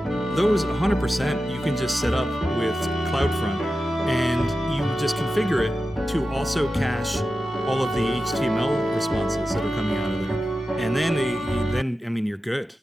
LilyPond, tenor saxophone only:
\new Staff \with { instrumentName = "Tenor saxophone" } { \time 6/8 \key d \major \tempo 4. = 51 d'4 r8 d'4. | fis'4. e'4. | fis'4 r8 cis'4. | fis'4. e'4. |
d'4 r8 d'4. | }